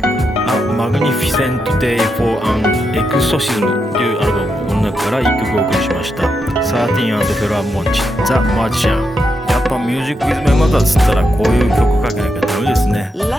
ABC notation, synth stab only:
X:1
M:4/4
L:1/16
Q:1/4=92
K:G#phr
V:1 name="Synth stab"
[G,B,F]3 [G,B,F] z2 [G,B,F] z8 z | [G,B,F]3 [G,B,F] z2 [G,B,F] z8 z | [B,CE]3 [B,CE] z2 [B,CE] z8 z | [A,B,E]3 [A,B,E] z2 [A,B,E] z8 z |
[G,B,F]3 [G,B,F] z2 [G,B,F] z8 z |]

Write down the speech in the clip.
「A Magnificent Day for an Exorcism」というアルバムこの中から1曲お送りしました「13 and f e l a Monch The Magician」やっぱ Music Is My Mother っつったらこういう曲かけなきゃダメですね